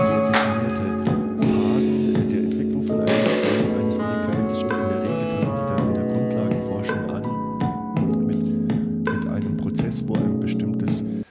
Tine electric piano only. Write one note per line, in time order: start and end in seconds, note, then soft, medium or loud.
0.00 1.37 A3 medium
0.00 1.38 C#4 medium
0.00 1.39 D#4 medium
0.00 1.40 F#4 medium
0.00 1.41 G#4 medium
1.39 3.55 A3 medium
1.39 3.56 C#4 medium
1.43 2.85 D#4 medium
1.43 2.87 F#4 medium
1.48 2.88 G#4 medium
2.90 3.06 A4 soft
2.90 3.06 D#5 medium
3.07 3.24 G#4 medium
3.07 3.24 C#5 medium
3.25 3.43 F#4 medium
3.25 3.42 B4 medium
3.43 3.78 D#4 medium
3.43 3.77 A4 medium
3.57 5.73 A3 medium
3.57 5.74 B3 soft
3.62 5.75 C#4 soft
3.66 5.77 G#4 soft
5.75 7.91 F#3 soft
5.75 7.92 A3 soft
5.79 7.93 C#4 soft
5.79 7.94 D#4 soft
5.83 5.87 G4 soft
5.90 7.98 G#4 medium
7.25 7.58 B5 medium
7.62 7.95 F#5 medium
7.94 10.10 E3 medium
7.94 10.11 A3 medium
7.98 10.12 B3 medium
7.98 10.13 C#4 medium
8.03 8.06 G4 medium
8.09 10.17 G#4 medium
10.13 11.23 F#3 medium
10.13 11.23 A3 medium
10.17 11.23 C#4 medium
10.17 11.23 D#4 medium
10.17 11.23 G#4 medium